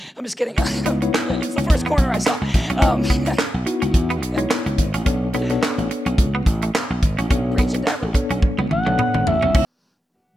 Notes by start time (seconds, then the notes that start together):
0.58 C#2 B3 C#4 D#4 E4 C#5, kick, closed hi-hat
0.74 closed hi-hat
0.86 C#2 B3 D#4 E4 D#5, closed hi-hat
1.02 B3 D#4 E4 C#5, muted clean electric guitar stroke, closed hi-hat
1.14 C#4, snare, clap
1.30 B1
1.42 muted clean electric guitar stroke, closed hi-hat
1.57 C#2 C#4, closed hi-hat
1.70 E2, kick, closed hi-hat
1.86 B3
1.98 B1, muted clean electric guitar stroke, kick, closed hi-hat
2.14 G#3, closed hi-hat
2.26 B3, snare, clap
2.41 C#2, muted clean electric guitar stroke
2.54 A1, kick, closed hi-hat
2.70 B1 C#4, closed hi-hat
2.82 C#2 B3 C#4 D#4 E4 C#5, kick, closed hi-hat
3.10 C#2 B3, kick, closed hi-hat
3.26 muted clean electric guitar stroke, closed hi-hat
3.38 C#4, snare, clap
3.54 B1
3.66 B3 D#4 E4 F#4, muted clean electric guitar stroke, closed hi-hat
3.82 C#2 C#4, closed hi-hat
3.94 E2, kick, closed hi-hat
4.10 B3, closed hi-hat
4.22 B1, muted clean electric guitar stroke, closed hi-hat
4.37 G#3 B3 D#4 E4 C#5, closed hi-hat
4.50 B3, snare, clap
4.66 C#2, muted clean electric guitar stroke, closed hi-hat
4.78 G#1, kick, closed hi-hat
4.94 A1 C#4, closed hi-hat
5.05 B1 B3 C#4 D4 A4 C#5, kick, closed hi-hat
5.33 B1 B3 D4 A4 C#5, closed hi-hat
5.49 B3 D4 A4 C#5, muted clean electric guitar stroke, closed hi-hat
5.63 C#4, snare, clap
5.78 A1, closed hi-hat
5.91 muted clean electric guitar stroke, closed hi-hat
6.06 B1 C#4, closed hi-hat
6.18 C#2, kick, closed hi-hat
6.35 B3
6.46 A1, muted clean electric guitar stroke, kick, closed hi-hat
6.62 A3, closed hi-hat
6.75 B3, snare, clap
6.90 B1, muted clean electric guitar stroke
7.03 G#1, kick, closed hi-hat
7.18 A1 C#4, closed hi-hat
7.30 B1 B3 C#4 D4 A4 C#5, kick, closed hi-hat
7.58 B1 B3, kick, closed hi-hat
7.74 muted clean electric guitar stroke, closed hi-hat
7.87 C#4, snare, clap
8.02 A1
8.14 B3 D4 A4 C#5, muted clean electric guitar stroke, kick, closed hi-hat
8.30 B1 C#4, closed hi-hat
8.42 kick, high tom
8.58 C#2 B3, high tom
8.70 A1 F#5, muted clean electric guitar stroke, mid tom
8.86 B1 A3 B3 D4 A4 C#5, mid tom
8.99 B3, mid tom
9.14 G#1, muted clean electric guitar stroke, mid tom
9.27 A1 E5, floor tom
9.42 B1 C#4, floor tom
9.54 C#2 B3 C#4 D#4 E4 C#5, kick, crash